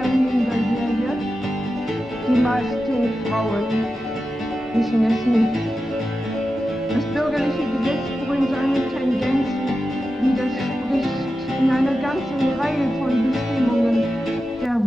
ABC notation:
X:1
M:4/4
L:1/16
Q:1/4=131
K:Amix
V:1 name="Steel-string acoustic guitar"
[G,,D,G,B,DG] [G,B,DG] [G,B,DG] [G,B,DG] [G,,D,G,B,DG]2 [G,B,DG] [G,B,DG]2 [G,B,DG] [G,B,DG]2 [G,,D,G,B,DG]2 [G,B,DG] [G,B,DG] | [A,,E,A,CA] [A,CA] [E,A,CA] [A,CA] [A,,E,A,CA]2 [E,A,CA] [A,CA]2 [A,CA] [E,A,CA]2 [A,,E,A,CA]2 [E,A,CA] [A,CA] | [D,A,DF] [A,DF] [D,A,DF] [A,DF] [D,A,DF]2 [D,A,DF] [A,DF]2 [A,DF] [D,A,DF]2 [D,A,DF]2 [D,A,DF] [A,DF] | [A,,E,A,CE] [A,CE] [E,A,CE] [A,CE] [A,,E,A,CE]2 [E,A,CE] [A,CE]2 [A,CE] [E,A,CE]2 [A,,E,A,CE]2 [E,A,CE]2 |
[=F,,=C,=F,A,=C=F]2 [F,A,CF]2 [F,,C,F,A,CF]2 [F,A,CF] [F,A,CF]2 [F,A,CF] [F,A,CF]2 [F,,C,F,A,CF] [F,A,CF]2 [F,A,CF] | [G,,D,G,B,DG]2 [G,B,DG]2 [G,,D,G,B,DG]2 [G,B,DG] [G,B,DG]2 [G,B,DG] [G,B,DG]2 [G,,D,G,B,DG] [G,B,DG]2 [G,B,DG] | [=C,E,G,=CE]2 [E,G,CE]2 [C,E,G,CE]2 [E,G,CE] [G,CE]2 [G,CE] [E,G,CE]2 [C,E,G,CE] [G,CE] [A,,E,A,^CE]2- | [A,,E,A,CE]2 [E,A,CE]2 [A,,E,A,CE]2 [E,A,CE] [A,CE]2 [A,CE] [E,A,CE]2 [A,,E,A,CE] [A,CE]2 [A,CE] |]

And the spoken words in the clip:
ein Minderjähriger. Die meisten Frauen wissen es nicht. Das bürgerliche Gesetzbuch in seinen Tendenzen widerspricht in einer ganzen Reihe von Bestimmungen der